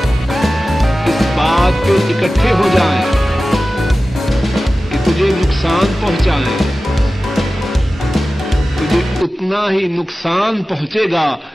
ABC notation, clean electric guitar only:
X:1
M:4/4
L:1/8
Q:"Swing" 1/4=156
K:Bdor
V:1 name="Clean electric guitar"
[B,,A,C^D] [B,,A,CD] z [B,,A,CD] z [B,,A,CD] z [B,,A,CD] | z [B,,A,C^D] z [B,,A,CD] z [B,,A,CD] z [B,,A,CD] | z [E,G,DF] z [E,G,DF] z [B,,A,C^D] z [B,,A,CD] | z [E,G,DF] z [E,G,DF] z [E,G,DF] z [E,G,DF] |
z [A,C=GB] z [A,CGB] z [A,CGB] z [A,CGB] | z [E,G,DF] z [E,G,DF] z [E,G,DF] z [E,G,DF] |]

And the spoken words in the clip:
اس بات پہ اکٹھے ہو جائیں کہ تجھے نقصان پہنچائیں۔ تجھے اتنا ہی نقصان پہنچے گا